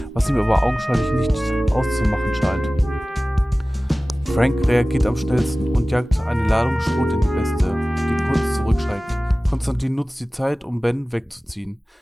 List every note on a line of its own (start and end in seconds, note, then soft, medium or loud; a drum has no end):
0.05 muted fingered electric bass stroke soft
0.05 shaker soft
0.19 0.76 G#1 loud
0.19 1.34 D#5 loud
0.19 kick medium
0.19 closed hi-hat medium
0.19 high conga soft
0.19 shaker medium
0.42 shaker medium
0.56 kick medium
0.56 closed hi-hat medium
0.56 shaker soft
0.78 muted fingered electric bass stroke soft
0.78 high conga medium
0.78 shaker soft
0.91 1.29 F1 medium
0.91 1.25 C4 medium
0.91 1.25 C#4 medium
0.91 1.26 D#4 medium
0.91 1.26 A4 medium
0.91 snare loud
0.91 closed hi-hat medium
0.91 shaker medium
1.16 shaker soft
1.28 1.66 A1 loud
1.28 1.61 A3 medium
1.28 1.62 C#4 medium
1.28 1.63 D#4 medium
1.28 1.63 A4 medium
1.28 kick medium
1.28 closed hi-hat medium
1.28 low conga medium
1.28 shaker soft
1.33 1.69 C#5 loud
1.52 shaker soft
1.66 2.38 A#1 medium
1.66 2.92 C4 medium
1.66 2.93 C#4 medium
1.66 2.93 F4 medium
1.66 2.94 G#4 medium
1.66 2.83 C5 loud
1.66 kick loud
1.66 closed hi-hat medium
1.66 shaker medium
1.91 shaker soft
2.05 kick medium
2.05 closed hi-hat medium
2.05 shaker soft
2.27 high conga medium
2.27 shaker soft
2.42 2.99 C#2 medium
2.42 snare loud
2.42 closed hi-hat medium
2.42 shaker medium
2.64 high conga medium
2.64 shaker soft
2.79 3.55 G4 medium
2.79 kick medium
2.79 closed hi-hat medium
2.79 high conga soft
2.79 low conga medium
2.79 shaker medium
3.01 muted fingered electric bass stroke soft
3.01 shaker soft
3.16 3.87 C2 medium
3.16 closed hi-hat medium
3.16 high conga soft
3.16 shaker medium
3.38 kick loud
3.38 shaker medium
3.52 kick medium
3.52 closed hi-hat medium
3.52 shaker soft
3.74 closed hi-hat medium
3.74 high conga medium
3.74 shaker soft
3.89 4.26 C#2 loud
3.89 snare loud
3.89 closed hi-hat medium
3.89 shaker medium
4.12 shaker soft
4.26 4.63 B1 medium
4.26 4.58 C4 medium
4.26 4.59 C#4 medium
4.26 4.59 F4 medium
4.26 4.60 A#4 loud
4.26 closed hi-hat medium
4.26 low conga medium
4.26 shaker soft
4.49 shaker soft
4.62 5.35 C2 loud
4.62 5.88 C4 medium
4.62 5.89 D#4 medium
4.62 5.89 G4 medium
4.62 5.90 A#4 medium
4.62 kick loud
4.62 closed hi-hat medium
4.62 shaker medium
4.86 shaker soft
5.00 kick loud
5.00 closed hi-hat medium
5.00 shaker soft
5.22 high conga medium
5.22 shaker soft
5.37 5.94 C#2 medium
5.37 snare loud
5.37 closed hi-hat medium
5.37 shaker medium
5.60 high conga medium
5.60 shaker soft
5.75 kick medium
5.75 closed hi-hat medium
5.75 high conga soft
5.75 low conga medium
5.75 shaker medium
5.98 muted fingered electric bass stroke soft
5.98 shaker soft
6.11 6.82 D#2 medium
6.11 kick medium
6.11 closed hi-hat medium
6.11 high conga soft
6.11 shaker medium
6.16 7.26 A#4 loud
6.35 shaker medium
6.49 kick medium
6.49 closed hi-hat medium
6.49 shaker soft
6.71 high conga medium
6.71 shaker soft
6.85 7.22 E2 loud
6.85 7.18 B3 medium
6.85 7.18 D4 medium
6.85 7.19 F#4 medium
6.85 7.19 G#4 medium
6.85 snare loud
6.85 closed hi-hat medium
6.85 shaker medium
7.08 shaker soft
7.22 7.58 D2 loud
7.22 7.55 B3 medium
7.22 7.55 D4 medium
7.22 7.56 F#4 medium
7.22 7.61 G#4 loud
7.22 kick medium
7.22 closed hi-hat medium
7.22 low conga medium
7.22 shaker soft
7.26 7.57 G#4 medium
7.44 shaker soft
7.58 8.31 D#2 loud
7.58 8.85 A#3 medium
7.58 8.85 C#4 medium
7.58 8.86 F4 medium
7.58 8.86 G4 medium
7.58 8.75 G4 loud
7.58 kick loud
7.58 closed hi-hat medium
7.58 shaker medium
7.82 shaker soft
7.96 closed hi-hat medium
7.96 shaker soft
8.18 high conga medium
8.18 shaker soft
8.34 8.91 C#2 medium
8.34 snare loud
8.34 closed hi-hat medium
8.34 shaker medium
8.56 high conga medium
8.56 shaker soft
8.71 9.47 F4 medium
8.71 kick medium
8.71 open hi-hat soft
8.71 high conga soft
8.71 low conga medium
8.71 shaker medium
8.93 muted fingered electric bass stroke soft
8.93 shaker soft
9.08 9.79 A#1 medium
9.08 closed hi-hat medium
9.08 high conga soft
9.08 shaker medium
9.30 kick loud
9.30 shaker medium
9.44 kick medium
9.44 snare soft
9.44 closed hi-hat medium
9.44 shaker soft
9.67 high conga medium
9.67 shaker soft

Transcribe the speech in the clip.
was ihm aber augenscheinlich nicht auszumachen scheint. Frank reagiert am schnellsten und jagt eine Ladung Schrot in die Bestie, die kurz zurückschreckt. Konstantin nutzt die Zeit, um Ben wegzuziehen.